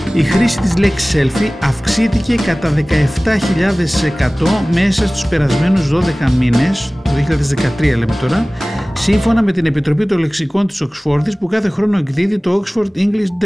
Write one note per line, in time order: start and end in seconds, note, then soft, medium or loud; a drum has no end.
0.00 0.80 A#3 medium
0.00 0.80 D4 medium
0.00 0.80 F4 medium
0.00 0.80 A4 medium
0.00 0.54 D5 medium
0.07 high tom medium
0.07 tambourine medium
0.18 0.48 A#1 medium
0.18 high tom medium
0.31 0.60 A#3 medium
0.31 0.43 F4 medium
0.31 0.61 F4 medium
0.31 0.43 A4 medium
0.31 0.61 A4 medium
0.31 0.61 C5 loud
0.31 0.44 D5 medium
0.31 0.44 F5 loud
0.31 clap medium
0.31 mid tom medium
0.31 tambourine medium
0.45 mid tom medium
0.57 0.77 B1 medium
0.57 floor tom loud
0.71 floor tom medium
0.83 1.13 C2 loud
0.83 1.12 A#3 medium
0.83 9.08 A#3 medium
0.83 4.94 C4 medium
0.83 4.94 E4 medium
0.83 1.12 E4 medium
0.83 4.94 G4 medium
0.83 1.12 C5 loud
0.83 kick loud
0.83 snare loud
0.83 crash loud
0.83 tambourine medium
1.09 kick medium
1.09 closed hi-hat medium
1.09 tambourine medium
1.22 1.51 A#1 medium
1.34 1.64 A#3 medium
1.34 1.47 C4 medium
1.34 1.64 E4 medium
1.34 1.47 G4 medium
1.34 1.47 A#4 medium
1.34 1.64 C5 loud
1.34 1.47 E5 medium
1.34 snare loud
1.34 clap loud
1.34 closed hi-hat medium
1.34 tambourine loud
1.61 1.90 A#1 medium
1.61 closed hi-hat medium
1.61 tambourine medium
1.86 2.15 A#3 medium
1.86 2.16 E4 medium
1.86 2.16 D5 loud
1.86 kick medium
1.86 snare loud
1.86 closed hi-hat medium
2.13 2.23 A1 medium
2.13 kick loud
2.13 closed hi-hat medium
2.13 tambourine medium
2.26 2.55 A#1 medium
2.26 snare soft
2.38 2.67 A#3 medium
2.38 2.50 C4 medium
2.38 2.67 E4 medium
2.38 2.51 G4 medium
2.38 2.51 A#4 loud
2.38 2.68 D5 loud
2.38 2.51 E5 medium
2.38 snare loud
2.38 clap medium
2.38 closed hi-hat loud
2.38 tambourine medium
2.64 2.84 B1 medium
2.64 closed hi-hat medium
2.90 3.10 C2 loud
2.90 3.19 A#3 medium
2.90 3.19 E4 medium
2.90 3.19 C5 loud
2.90 kick loud
2.90 snare loud
2.90 closed hi-hat loud
2.90 tambourine medium
3.16 3.36 E2 medium
3.16 kick medium
3.16 closed hi-hat medium
3.16 tambourine medium
3.42 3.62 C2 medium
3.42 3.71 A#3 medium
3.42 3.54 C4 medium
3.42 3.71 E4 medium
3.42 3.54 G4 medium
3.42 3.54 A#4 loud
3.42 3.71 C5 loud
3.42 3.55 E5 loud
3.42 snare loud
3.42 clap loud
3.42 closed hi-hat medium
3.42 tambourine loud
3.68 3.97 D2 medium
3.68 closed hi-hat medium
3.68 tambourine medium
3.94 4.23 A#3 medium
3.94 4.23 E4 medium
3.94 4.23 C5 loud
3.94 kick medium
3.94 snare loud
3.94 closed hi-hat medium
3.94 tambourine soft
4.20 4.30 E2 loud
4.20 kick loud
4.20 closed hi-hat medium
4.20 tambourine medium
4.33 4.62 C2 medium
4.33 snare soft
4.45 4.74 A#3 medium
4.45 4.57 C4 medium
4.45 4.75 E4 medium
4.45 4.58 G4 medium
4.45 4.58 A#4 medium
4.45 4.75 C5 loud
4.45 4.58 E5 medium
4.45 snare loud
4.45 clap medium
4.45 closed hi-hat loud
4.45 tambourine medium
4.72 4.92 B1 medium
4.72 closed hi-hat medium
4.72 tambourine soft
4.97 5.27 C2 loud
4.97 5.26 A#3 medium
4.97 9.09 D4 medium
4.97 9.09 F4 medium
4.97 5.27 A4 medium
4.97 7.03 A4 medium
4.97 5.27 D5 loud
4.97 kick loud
4.97 snare loud
4.97 closed hi-hat loud
4.97 tambourine medium
5.24 kick medium
5.24 closed hi-hat medium
5.24 tambourine medium
5.37 5.66 A#1 loud
5.49 5.78 A#3 medium
5.49 5.61 F4 medium
5.49 5.78 A4 medium
5.49 5.62 A4 medium
5.49 5.79 D5 loud
5.49 5.62 D5 medium
5.49 5.62 F5 loud
5.49 snare loud
5.49 clap medium
5.49 closed hi-hat medium
5.49 tambourine loud
5.76 6.05 A#1 medium
5.76 closed hi-hat medium
5.76 tambourine medium
6.01 6.30 A#3 medium
6.01 6.30 A4 medium
6.01 6.31 F5 loud
6.01 kick medium
6.01 snare loud
6.01 closed hi-hat medium
6.01 tambourine soft
6.27 6.37 A1 medium
6.27 kick medium
6.27 closed hi-hat medium
6.27 tambourine medium
6.41 6.70 A#1 medium
6.53 6.82 A#3 medium
6.53 6.65 F4 medium
6.53 6.65 A4 medium
6.53 6.82 A4 medium
6.53 6.65 D5 medium
6.53 6.82 E5 loud
6.53 6.66 F5 medium
6.53 snare loud
6.53 clap medium
6.53 closed hi-hat loud
6.53 tambourine medium
6.80 6.99 B1 medium
6.80 closed hi-hat medium
7.05 7.25 C2 medium
7.05 7.34 A#3 medium
7.05 9.11 G4 medium
7.05 7.34 A4 medium
7.05 7.34 F5 loud
7.05 kick loud
7.05 snare loud
7.05 closed hi-hat medium
7.05 tambourine soft
7.31 7.51 D2 medium
7.31 kick medium
7.31 closed hi-hat medium
7.31 tambourine medium
7.57 7.77 A#1 medium
7.57 7.85 A#3 medium
7.57 7.69 F4 medium
7.57 7.86 A4 medium
7.57 7.69 A4 medium
7.57 7.86 D5 medium
7.57 7.69 D5 medium
7.57 7.69 F5 medium
7.57 snare loud
7.57 clap medium
7.57 closed hi-hat medium
7.57 tambourine medium
7.83 8.12 C2 medium
7.83 kick loud
7.83 closed hi-hat medium
7.83 tambourine medium
8.09 8.37 A#3 medium
8.09 8.38 A4 medium
8.09 8.38 C5 loud
8.09 kick medium
8.09 snare medium
8.09 tambourine soft
8.27 snare medium
8.34 8.44 D2 loud
8.34 8.59 F5 medium
8.34 tambourine medium
8.48 8.57 A#1 medium
8.60 8.72 F4 medium
8.60 8.73 A4 medium
8.60 8.74 A#4 medium
8.60 8.73 D5 medium
8.60 8.73 F5 medium
8.60 8.74 G5 medium
8.60 8.73 A5 medium
8.60 clap loud
8.60 mid tom medium
8.60 tambourine medium
8.74 8.83 C2 medium
8.74 8.99 C5 medium
8.74 8.98 A5 medium
8.78 floor tom medium
8.86 8.96 A#1 medium
8.86 8.99 A#5 medium
8.96 9.09 B1 medium
8.96 floor tom medium
9.00 9.25 D5 medium
9.00 9.24 A#5 medium
9.12 9.37 C2 loud
9.12 9.37 A#3 medium
9.12 9.37 C4 medium
9.12 9.28 C4 medium
9.12 9.36 E4 medium
9.12 9.37 G4 medium
9.12 9.28 G4 medium
9.12 9.37 A#4 medium
9.12 9.29 A#4 medium
9.12 9.37 E5 medium
9.12 9.29 E5 medium
9.12 kick loud
9.12 crash medium
9.12 tambourine medium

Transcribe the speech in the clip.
Η χρήση της λέξης selfie αυξήθηκε κατά 17.000% μέσα στους περασμένους 12 μήνες, το 2013 λέμε τώρα, σύμφωνα με την Επιτροπή των Λεξικών της Οξφόρδης που κάθε χρόνο εκδίδει το Oxford English